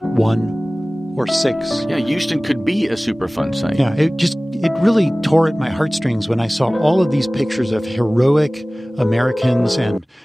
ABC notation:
X:1
M:4/4
L:1/16
Q:1/4=72
K:Emix
V:1 name="Tine electric piano"
[Ff]6 [Ee]2 [Dd]8 | c6 [Ee]8 z2 | [K:Alyd] z8 z3 [GB] [A=c] [ce]2 z |]
V:2 name="Tine electric piano"
[E,G,C]8 [B,,A,E]8 | [C,G,C]8 [E,G,D]2 z6 | [K:Alyd] [A,EB=c]12- [A,EBc]2 [F,EG^A]2 |]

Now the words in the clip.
one or six. Yeah, Houston could be a Superfund site. Yeah, it just it really tore at my heartstrings when I saw all of these pictures of heroic Americans and